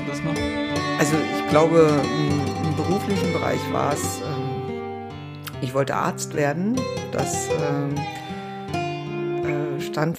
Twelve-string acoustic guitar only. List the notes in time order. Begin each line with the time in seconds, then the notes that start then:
0.36 A4
0.76 F#4
1.13 G4
1.51 A4
1.89 F#4
1.98 G4
2.03 F#4
2.30 G4
2.38 G4
2.47 G4
2.55 G4
2.63 G4
2.71 G4
2.78 G4
2.84 G4
2.91 G4
3.00 G4
3.10 A4
3.16 A#4
3.24 A4
3.91 G4
3.96 F#4
4.04 G4
6.77 C5
6.97 G#4
7.19 F4 G4
7.33 G4
7.50 B4
7.59 G#4
7.96 G4
8.74 F4